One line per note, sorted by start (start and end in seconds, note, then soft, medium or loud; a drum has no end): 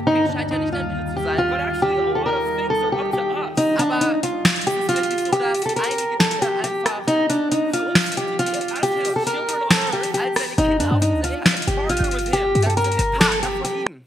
0.07 3.54 D#2 medium
0.07 3.54 D#3 medium
0.07 3.54 G3 medium
0.07 0.26 D#4 loud
0.07 1.80 F4 medium
0.29 0.48 D4 medium
0.51 0.70 D#4 medium
0.73 1.14 F4 medium
1.16 1.36 G4 medium
1.38 1.80 F4 medium
1.82 3.56 D#4 medium
1.82 2.13 G4 medium
2.15 2.25 A4 medium
2.26 2.67 A#4 medium
2.70 2.89 A4 medium
2.92 3.11 G4 medium
3.13 3.33 G4 medium
3.57 3.77 D#4 loud
3.57 closed hi-hat medium
3.79 3.98 D4 medium
3.79 closed hi-hat medium
4.01 4.20 D#4 medium
4.01 closed hi-hat medium
4.23 4.64 F4 medium
4.23 closed hi-hat medium
4.45 snare loud
4.45 closed hi-hat soft
4.50 closed hi-hat medium
4.56 closed hi-hat medium
4.61 closed hi-hat medium
4.67 4.86 G4 medium
4.67 closed hi-hat medium
4.89 5.30 F4 medium
4.89 closed hi-hat medium
4.96 closed hi-hat medium
5.03 closed hi-hat medium
5.11 closed hi-hat medium
5.18 closed hi-hat soft
5.25 closed hi-hat soft
5.32 5.63 G4 loud
5.32 closed hi-hat medium
5.54 closed hi-hat medium
5.62 5.75 A4 medium
5.62 closed hi-hat medium
5.69 closed hi-hat medium
5.76 6.17 A#4 medium
5.76 closed hi-hat medium
5.84 closed hi-hat medium
5.91 closed hi-hat medium
5.98 closed hi-hat medium
6.20 6.39 A4 medium
6.20 snare loud
6.20 closed hi-hat soft
6.31 closed hi-hat medium
6.42 6.61 G4 medium
6.42 closed hi-hat medium
6.64 6.83 G4 medium
6.64 closed hi-hat medium
6.86 cross-stick medium
6.86 closed hi-hat medium
7.07 7.27 D#4 loud
7.07 closed hi-hat medium
7.30 7.49 D4 medium
7.30 closed hi-hat medium
7.52 7.71 D#4 medium
7.52 closed hi-hat medium
7.73 8.15 F4 medium
7.73 closed hi-hat medium
7.95 snare loud
7.95 closed hi-hat soft
8.01 closed hi-hat medium
8.06 closed hi-hat medium
8.12 closed hi-hat medium
8.17 8.36 G4 medium
8.17 closed hi-hat medium
8.39 8.80 F4 loud
8.39 closed hi-hat medium
8.46 closed hi-hat medium
8.54 closed hi-hat medium
8.61 closed hi-hat medium
8.68 closed hi-hat soft
8.76 closed hi-hat soft
8.83 9.14 G4 loud
8.83 closed hi-hat medium
9.05 closed hi-hat medium
9.16 9.25 A4 medium
9.27 9.68 A#4 medium
9.27 closed hi-hat medium
9.49 closed hi-hat medium
9.71 9.90 A4 medium
9.71 snare loud
9.71 closed hi-hat medium
9.76 closed hi-hat medium
9.81 closed hi-hat medium
9.87 closed hi-hat soft
9.92 10.12 G4 medium
9.92 closed hi-hat soft
10.03 closed hi-hat medium
10.14 10.33 G4 medium
10.14 closed hi-hat medium
10.36 cross-stick medium
10.36 open hi-hat medium
10.58 10.82 G1 loud
10.58 10.77 D#4 loud
10.58 closed hi-hat medium
10.80 10.90 G2 loud
10.80 10.99 D4 medium
10.80 closed hi-hat medium
10.91 11.14 G2 loud
11.02 11.21 D#4 medium
11.02 closed hi-hat medium
11.13 11.34 D2 loud
11.24 11.65 F4 medium
11.24 closed hi-hat medium
11.46 snare loud
11.46 closed hi-hat soft
11.51 closed hi-hat medium
11.57 closed hi-hat medium
11.62 closed hi-hat medium
11.67 11.91 G1 loud
11.67 11.87 G4 medium
11.67 closed hi-hat medium
11.89 12.00 A#1 loud
11.89 12.31 F4 medium
11.89 closed hi-hat medium
11.97 12.53 G1 loud
11.97 closed hi-hat medium
12.04 closed hi-hat medium
12.11 closed hi-hat medium
12.19 closed hi-hat soft
12.26 closed hi-hat soft
12.33 12.64 G4 loud
12.33 closed hi-hat medium
12.55 12.97 G2 loud
12.55 closed hi-hat medium
12.62 12.76 A4 medium
12.62 closed hi-hat medium
12.70 closed hi-hat medium
12.77 13.18 A#4 medium
12.77 closed hi-hat medium
12.84 closed hi-hat medium
12.92 closed hi-hat medium
12.99 13.62 G1 loud
12.99 closed hi-hat medium
13.20 13.40 A4 medium
13.20 snare loud
13.20 closed hi-hat soft
13.32 closed hi-hat medium
13.43 13.62 G4 medium
13.43 closed hi-hat medium
13.64 13.84 G4 medium
13.64 closed hi-hat medium